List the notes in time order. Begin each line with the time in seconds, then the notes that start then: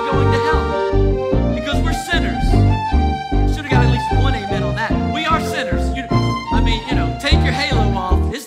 Already playing: G4 A#4
0.11 G1 G2 D3 G3 A#3 D4 G4 A#5
0.32 A#4
0.51 D2 D3 G3 A#3 D4 G4 A4
0.71 G4 D5
0.92 G1 G2 D3 G3 A#3 D4 G4 G5
1.13 C5
1.31 A#1 A#2 D3 A#3 C4 D4 F4 A#4 D5
1.53 D#5
1.72 F1 F2 D3 A#3 C4 D4 F4 A#4 F5
1.91 G5
2.12 A#1 A#2 D3 A#3 C4 D4 F4 A#4 F5
2.33 G5
2.37 E1 E2
2.43 F1 F2
2.48 F#1 F#2 D3 F5
2.52 G1 G2 G3 B3 F4 G4
2.71 A5
2.90 D2 D3 G3 B3 F4 G4 G5
3.31 G1 G2 D3 G3 B3 F4 G4
3.71 C2 C3 D#3 G3 C4 D#4 G4 A5
4.10 G1 G2 D#3 G3 C4 D#4 G4 G5
4.50 C2 C3 D#3 G3 C4 D#4 G4 D#5
4.90 F2 D3 F3 A#3 D4 F4 F5
5.30 F2 C3 F3 A3 C4 F4 A4
5.51 C5
5.71 C2 C3 F3 A3 C4 F4 F5
6.10 A#1 A#2 D3 A#3 C4 D4 F4 C6
6.51 F1 F2 D3 A#3 C4 D4 F4 A#5
6.90 A#1 A#2 D3 A#3 C4 D4 F4 F5
7.31 D#2 D#3 G3 A#3 D#4 F4 G5
7.71 A#1 A#2 D#3 G3 A#3 D#4 F4
8.10 D#2 D#3 G3 A#3 D#4 F4